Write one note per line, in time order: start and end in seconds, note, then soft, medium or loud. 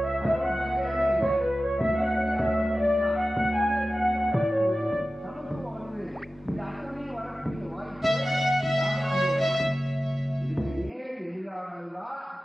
0.00 0.21 C#2 loud
0.05 0.21 E5 medium
0.25 1.18 C#2 loud
0.25 0.41 E5 loud
0.45 0.81 F#5 medium
0.83 1.20 E5 medium
1.22 1.78 C#2 loud
1.22 1.38 C#5 medium
1.42 1.57 B4 medium
1.62 1.77 C#5 medium
1.81 2.37 D2 loud
1.81 1.96 E5 loud
2.01 2.37 F#5 medium
2.39 3.33 D2 loud
2.39 2.76 E5 medium
2.79 3.15 D5 medium
3.17 3.33 F#5 medium
3.37 4.30 D2 loud
3.37 3.52 F#5 loud
3.56 3.93 G#5 medium
3.95 4.32 F#5 medium
4.34 4.90 A2 loud
4.34 4.50 D5 medium
4.54 4.69 C#5 medium
4.73 4.88 D5 medium
4.93 5.49 G1 loud
5.51 6.44 G1 loud
6.48 7.42 G1 loud
7.46 8.02 G1 loud
8.04 8.60 F#1 loud
8.04 8.20 E5 loud
8.24 8.60 F#5 medium
8.63 9.56 F#1 loud
8.63 8.99 E5 medium
9.01 9.38 C#5 loud
9.41 9.56 E5 medium
9.60 10.54 F#1 loud
10.57 10.90 C#2 loud